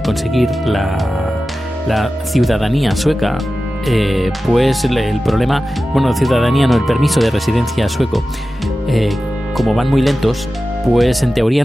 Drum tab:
HH |xxxxxx|xxxxxx|xxxxxx|xxxxxx|
CP |---x--|---x--|---x--|---x--|
BD |o-o--o|o----o|o----o|o----o|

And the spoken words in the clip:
conseguir la, la ciudadanía sueca, eh, pues el, problema, bueno, ciudadanía no, el permiso de residencia sueco, eh, como van muy lentos, pues en teoría,